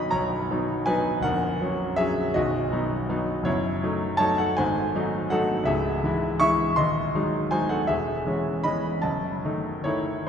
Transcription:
grand piano
Already playing: B0 B1 F#3 B3 D#4 F#4 D#5 B5
0.11 B0 B1 C#5 A#5
0.51 F#3 B3 D#4
0.86 F#3 B3 D#4 B4 G#5
1.20 A#0 F#5
1.24 A#1 A#4
1.62 F#3 C#4
1.96 F#3 C#4 G#4 E5
2.34 B0 B1 F#4 D#5
2.72 F#3 B3 D#4
3.09 F#3 B3 D#4
3.43 F#1 F#2 E4 C#5
3.83 F#3 A3 D#4
4.17 F#3 A3 D#4 C#5 A5
4.38 A4 F#5
4.57 G#1 G#2 C5 G#5
4.95 F#3 A3 D#4
5.30 F#3 A3 D#4 A4 F#5
5.63 C#1 C#2 G#4 E5
6.04 E3 G#3 E4
6.40 E3 G#3 E4 E5 C#6
6.76 D#1 D#2 D#5 C6
7.15 F#3 G#3 D#4
7.51 F#3 G#3 D#4 C5 G#5
7.69 A4 F#5
7.87 E1 E2 G#4 E5
8.27 E3 G#3 C#4
8.64 E3 G#3 C#4 D#5 B5
9.02 F#1 F#2 D#5 A5
9.44 D#3 A3 D#4
9.84 D#3 A3 D#4 E4 C#5

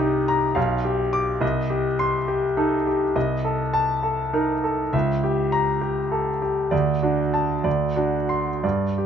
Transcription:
grand piano
Already playing: C2 D#5
0.00 D#4 G4
0.28 A#5
0.55 B1 F5
0.84 G4
1.13 D6
1.41 C2 D#5
1.70 G4
1.99 C6
2.28 G4
2.57 D#4 A4
2.87 G4
3.16 C2 D#5
3.45 A4
3.74 A5
4.03 A4
4.33 D#4 A#4
4.64 A4
4.93 C#2 E5
5.23 G4
5.52 A#5
5.81 G4
6.12 A4
6.42 G4
6.71 D2 D5
7.03 D4 F#4
7.34 A5
7.64 D2 D5
7.96 D4 F#4
8.29 C6
8.64 G2 D5
8.98 G4

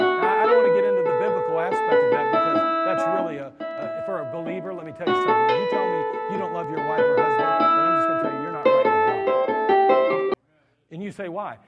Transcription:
steel-string acoustic guitar
0.00 A2 F#4
0.22 A4
0.44 B4
0.63 C#4
1.05 A4
1.27 A2
1.71 A4
1.91 C#4 B4
2.12 A4
2.33 E4
2.54 A2 E4
2.97 C#4
3.18 C#4
3.60 E4
3.82 A2
4.46 C#4
5.07 A2 F#4
5.28 A4
5.49 B4
5.72 C#4 A4
6.13 A4
6.35 A2
6.77 A4
6.98 C#4 B4
7.17 A4
7.39 C#4 E4
7.60 A2 E4
8.24 C#4 A4
8.65 E4 C5
8.85 A2 A4
9.07 G4
9.27 E4 C5
9.48 C#4 A4
9.69 G4
9.89 E4 C5
10.10 E3 G4

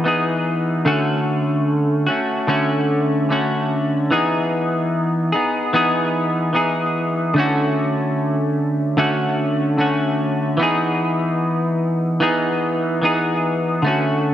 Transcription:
clean electric guitar
0.04 E3 B3 D#4 G#4
0.85 D3 A3 C#4 F#4
2.07 A3 C#4 F#4
2.47 D3 A3 C#4 F#4
3.29 D3 A3 C#4 F#4
4.11 E3 B3 D#4 G#4
5.32 B3 D#4 G#4
5.73 E3 B3 D#4 G#4
6.53 E3 B3 D#4 G#4
7.34 D3 A3
7.38 C#4 F#4
8.97 D3 A3 C#4 F#4
9.78 D3 A3 C#4 F#4
10.57 E3 B3 D#4
10.63 G#4
12.20 E3 B3 D#4 G#4
13.02 E3 B3 D#4 G#4
13.82 D3 A3 C#4
13.88 F#4

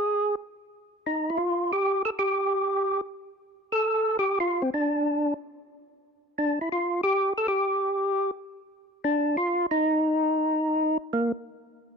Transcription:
tonewheel organ
Already playing: G#4
1.06 D#4
1.30 E4
1.37 F4
1.73 G4
2.05 A4
2.19 G4
3.72 A4
4.19 G4
4.40 F4
4.62 C4
4.74 D4
6.38 D4
6.61 E4
6.72 F4
7.03 G4
7.38 A4
7.48 G4
9.04 D4
9.37 F4
9.71 D#4
11.13 A#3

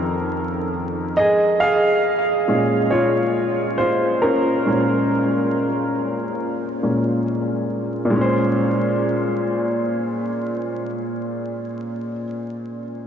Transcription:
upright piano
Already playing: F2 D#3 C#4 A4 A#4
1.17 G#4 D#5
1.60 G#4 F5
2.48 A#2 G#3 C#4
2.91 F4 C#5
3.78 F4 C5
4.22 C#4 A#4
4.66 A#2 G#3 C#4
6.83 A#2 G#3 C#4
8.05 A#2
8.10 G#3
8.16 C#4
8.21 C5

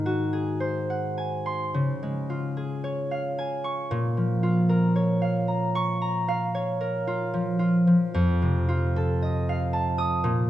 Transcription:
harp
Already playing: G#2 D#3 G#3 G#4 G#5
0.06 F#4
0.33 G#4
0.60 C5
0.90 F#5
1.18 G#5
1.46 C6
1.74 C#3
2.03 G#3
2.30 F4
2.57 G#4
2.84 C#5
3.11 F5
3.38 G#5
3.64 C#6
3.91 A#2
4.17 F3
4.43 F4
4.69 A#4
4.96 C#5
5.22 F5
5.48 A#5
5.75 C#6
6.02 A#5
6.28 F5
6.55 C#5
6.81 A#4
7.07 F4
7.34 F3
7.59 F4
7.87 F3
8.14 F2
8.42 C3
8.69 F4
8.96 A4
9.22 D#5
9.49 F5
9.73 A5
9.98 D#6
10.24 A#2

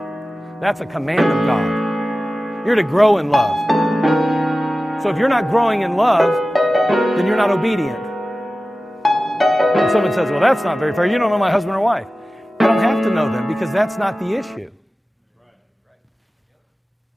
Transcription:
grand piano
Already playing: E3 G#3 D#4 F#4
1.17 E3 A3 C#4
1.22 G#4
3.34 G#5
3.69 E3 G#3 A3 C#4 A5
4.03 D#3 B3 C#4
4.08 A#4
6.20 G#4 B4
6.55 B4 D#5
6.75 D#5 F#5
6.89 G#3 B3 F#4
6.93 A#4
9.05 G#5
9.40 D#5 F#5
9.60 B4 D#5
9.74 G#3 E4 F#4 D#5
12.60 A3 E4 G#4 C#5

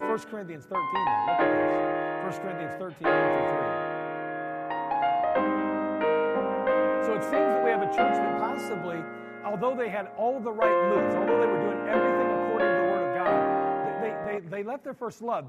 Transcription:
grand piano
0.75 C6
0.95 A#5
1.07 G#5
1.28 F5
1.39 D#3 D#4 F4 G#4 C#5
3.04 D#3 D#4 F4 G#4 C#5
4.70 A#5
4.91 G#5
5.02 F5
5.23 D#5
5.35 G#2 G3 C4 D#4 C5
6.01 D#4 A#4
6.34 G#2 G3 C4
6.67 D#4 C5
7.33 G4 D#5
7.98 A#2 G#3 C#4 G#4 F5
10.62 F4 C5
10.96 A#2 G#3 D4
11.28 D4 A#4
11.93 A#2 G#3 D4 F4 C5
12.60 F4 C#5
13.26 D#3 G3 C#4 G4 D#5

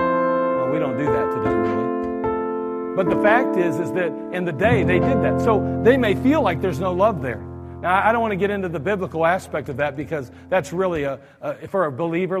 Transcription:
grand piano
Already playing: F3 C4 E4 F4 A4 C5
1.07 A4
1.45 A3 C4 F4
2.24 A4
3.06 A3 D4 E4
4.63 F2
4.71 C3
4.79 A3
4.87 F4
4.95 C5
5.03 F5

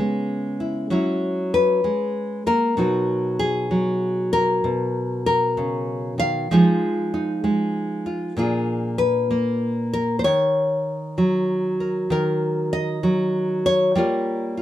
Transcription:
nylon-string guitar
Already playing: C#3 G#3 B3 E4 C#5
0.60 E4
0.90 F#3 C#4 E4
1.54 B4
1.84 G#3
2.47 A#3 A#4
2.77 B2 F#3 D#4 F#4
3.39 G#4
3.71 F#3
4.33 A#4
4.64 B2
5.26 A#4
5.57 C#3
6.18 D#3 F5
6.51 F3 G#3 D#4 F4 G#4
7.14 D#4
7.44 G#3
8.06 F4
8.37 A#2 A#3 D4 F4 G#4
8.98 B4
9.31 A#3
9.93 A#4
10.19 C5
10.24 D#3 C#5
11.18 F#3
11.80 A#4
12.10 D#3 A#4
12.73 D#5
13.03 F#3
13.66 C#5
13.95 G3 A#3 F4 A#4
14.57 F4

